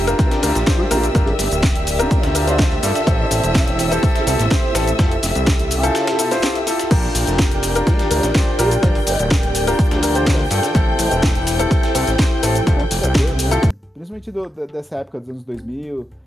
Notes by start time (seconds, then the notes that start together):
Already playing: F1 G4 A#4 E5 G5 E6
0.06 D4 F4 G4 A#4 D5, closed hi-hat, cabasa
0.19 D4 F4 G4 A#4, kick, closed hi-hat, cabasa
0.31 snare, closed hi-hat
0.43 D2 D4 F4 G4 A#4, closed hi-hat, open hi-hat, cabasa
0.55 A#1, snare, closed hi-hat, cabasa
0.67 D4 F4 G4 C5, kick, snare, closed hi-hat, cabasa
0.91 A#1 D4 F4 G4 A#4, closed hi-hat, open hi-hat, cabasa
1.03 closed hi-hat, cabasa
1.15 G1 D4 F4 G4 A#4, kick, closed hi-hat, cabasa
1.27 closed hi-hat
1.39 G1, closed hi-hat, open hi-hat, cabasa
1.51 D1, closed hi-hat, cabasa
1.63 kick, snare, closed hi-hat, cabasa
1.75 closed hi-hat
1.87 closed hi-hat, open hi-hat, cabasa
1.99 D4 F4 G4 A#4, closed hi-hat, cabasa
2.11 kick, closed hi-hat, cabasa
2.23 D2, snare, closed hi-hat
2.35 D4 F4 G4 A#4, closed hi-hat, open hi-hat, cabasa
2.47 D4 F4 G4 C5, closed hi-hat, cabasa
2.59 D4 F4 C5, kick, snare, closed hi-hat, cabasa
2.71 closed hi-hat
2.83 G2 D4 F4 G4 A4, closed hi-hat, open hi-hat, cabasa
2.95 snare, closed hi-hat, cabasa
3.07 A1 C4 E4 G4 A4, kick, closed hi-hat, cabasa
3.31 A1, closed hi-hat, open hi-hat, cabasa
3.42 E1 A4, closed hi-hat, cabasa
3.55 kick, snare, closed hi-hat, cabasa
3.68 closed hi-hat
3.79 snare, closed hi-hat, open hi-hat, cabasa
3.91 C4 E4 G4 A4 C5, closed hi-hat, cabasa
4.03 C4 E4 G4 A4, kick, closed hi-hat, cabasa
4.15 snare, closed hi-hat
4.27 C2 C4 E4 G4 A4, closed hi-hat, open hi-hat, cabasa
4.39 A1, snare, closed hi-hat, cabasa
4.51 C4 E4 G4 C5, kick, snare, closed hi-hat, cabasa
4.75 A1 C4 E4 G4 A4, snare, closed hi-hat, open hi-hat, cabasa
4.87 closed hi-hat, cabasa
4.99 F1 E4 F4 G4 A4, kick, snare, closed hi-hat, cabasa
5.11 closed hi-hat
5.21 F1 E5, snare, closed hi-hat, open hi-hat, cabasa
5.35 C2, closed hi-hat, cabasa
5.47 kick, snare, closed hi-hat, cabasa
5.59 closed hi-hat
5.71 closed hi-hat, open hi-hat, cabasa
5.83 E4 F4 G4 A4, closed hi-hat, cabasa
5.95 snare, closed hi-hat, cabasa
6.07 snare, closed hi-hat
6.19 E4 F4 G4 A4, closed hi-hat, open hi-hat, cabasa
6.31 E4 F4 G4 C5, snare, closed hi-hat, cabasa
6.43 E4 F4 G4 C5, snare, closed hi-hat, cabasa
6.55 closed hi-hat
6.67 E4 F4 G4 A4, closed hi-hat, open hi-hat, cabasa
6.79 snare, closed hi-hat, cabasa
6.91 A#1 D4 F4 G4 A#4 G5 G6, kick, closed hi-hat, crash, cabasa
6.99 A#4
7.15 A#1, closed hi-hat, open hi-hat, cabasa
7.23 D5
7.27 F1, closed hi-hat, cabasa
7.39 kick, snare, closed hi-hat, cabasa
7.51 closed hi-hat
7.63 snare, closed hi-hat, open hi-hat, cabasa
7.75 D4 F4 G4 A#4, closed hi-hat, cabasa
7.87 D4 F4 G4 A#4, kick, closed hi-hat, cabasa
7.99 snare, closed hi-hat
8.11 D2 D4 F4 G4 A#4, closed hi-hat, open hi-hat, cabasa
8.23 A#1, snare, closed hi-hat, cabasa
8.35 D4 F4 G4 C5, kick, snare, closed hi-hat, cabasa
8.59 A#1 D4 F4 G4 A#4, closed hi-hat, open hi-hat, cabasa
8.71 closed hi-hat, cabasa
8.83 G1 D4 F4 G4 A#4, kick, closed hi-hat, cabasa
8.95 closed hi-hat
9.07 G1, closed hi-hat, open hi-hat, cabasa
9.19 D1, closed hi-hat, cabasa
9.31 kick, snare, closed hi-hat, cabasa
9.43 closed hi-hat
9.55 closed hi-hat, open hi-hat, cabasa
9.67 D4 F4 G4 A#4, closed hi-hat, cabasa
9.79 kick, closed hi-hat, cabasa
9.91 D2, snare, closed hi-hat
10.03 D4 F4 G4 A#4, closed hi-hat, open hi-hat, cabasa
10.15 D4 F4 G4 C5, closed hi-hat, cabasa
10.27 kick, snare, closed hi-hat, cabasa
10.39 closed hi-hat
10.51 G2 D4 F4 G4 A4, closed hi-hat, open hi-hat, cabasa
10.63 snare, closed hi-hat, cabasa
10.75 A1 C4 E4 G4 A4, kick, closed hi-hat, cabasa
10.99 A1, closed hi-hat, open hi-hat, cabasa
11.11 E1 A4, closed hi-hat, cabasa
11.23 kick, snare, closed hi-hat, cabasa
11.35 C5, closed hi-hat
11.47 snare, closed hi-hat, open hi-hat, cabasa
11.59 C4 E4 G4 A4, closed hi-hat, cabasa
11.71 E4 G4 A4, kick, closed hi-hat, cabasa
11.83 snare, closed hi-hat
11.95 C2 C4 E4 G4 A4, closed hi-hat, open hi-hat, cabasa
12.07 A1, snare, closed hi-hat, cabasa
12.19 C4 E4 G4 C5, kick, snare, closed hi-hat, cabasa
12.43 A1 C4 E4 G4 A4, closed hi-hat, open hi-hat, cabasa
12.55 closed hi-hat, cabasa
12.67 F1 E4 F4 G4 A4, kick, closed hi-hat, cabasa
12.80 closed hi-hat
12.91 F1, closed hi-hat, open hi-hat, cabasa
12.98 E5
13.03 C2, closed hi-hat, cabasa
13.15 kick, snare, closed hi-hat, cabasa
13.27 closed hi-hat
13.39 closed hi-hat, open hi-hat, cabasa
13.51 E4 F4 G4 A4, closed hi-hat, cabasa
13.63 F1, kick, closed hi-hat, cabasa